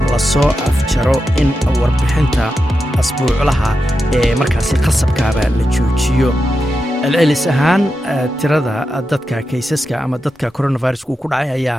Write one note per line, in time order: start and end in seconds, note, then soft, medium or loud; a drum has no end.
0.00 0.37 F#1 loud
0.00 1.59 E3 medium
0.00 1.59 A3 medium
0.00 5.38 C#4 medium
0.00 1.57 F#4 medium
0.00 5.38 A4 medium
0.08 closed hi-hat soft
0.19 closed hi-hat medium
0.32 closed hi-hat soft
0.42 0.52 F#1 medium
0.42 snare loud
0.50 snare medium
0.58 snare medium
0.66 0.84 C#2 medium
0.66 kick loud
0.66 closed hi-hat medium
0.80 closed hi-hat soft
0.90 0.99 F#1 medium
1.03 kick loud
1.14 closed hi-hat medium
1.27 kick medium
1.27 closed hi-hat soft
1.38 1.47 B1 medium
1.38 snare loud
1.61 2.28 B1 medium
1.61 3.50 D3 medium
1.61 3.50 B3 medium
1.61 5.39 F#4 medium
1.61 kick medium
1.61 closed hi-hat medium
1.75 closed hi-hat soft
1.99 closed hi-hat soft
2.09 closed hi-hat medium
2.33 2.42 B1 medium
2.33 snare loud
2.57 kick loud
2.57 closed hi-hat medium
2.70 kick medium
2.81 closed hi-hat soft
2.94 kick loud
3.04 closed hi-hat medium
3.18 closed hi-hat soft
3.28 4.18 F#1 loud
3.28 snare loud
3.52 5.40 E3 medium
3.52 5.40 A3 medium
3.52 kick medium
3.52 closed hi-hat medium
3.65 closed hi-hat soft
3.89 closed hi-hat soft
4.00 closed hi-hat medium
4.13 closed hi-hat soft
4.23 4.33 F#1 medium
4.23 snare loud
4.37 closed hi-hat soft
4.47 4.65 E1 medium
4.47 kick loud
4.47 closed hi-hat medium
4.60 closed hi-hat soft
4.63 closed hi-hat soft
4.67 5.33 C#2 loud
4.67 kick medium
4.67 closed hi-hat soft
4.71 closed hi-hat soft
4.75 closed hi-hat soft
4.79 closed hi-hat soft
4.84 kick loud
4.89 kick medium
4.95 kick medium
4.95 closed hi-hat medium
5.01 kick medium
5.08 kick medium
5.18 snare loud
5.32 5.39 E1 medium
5.32 closed hi-hat soft
5.42 6.81 B1 medium
5.42 9.99 D3 medium
5.42 9.99 B3 medium
5.42 9.99 C#4 medium
5.42 9.99 F#4 medium
5.42 9.99 A4 medium
5.42 snare loud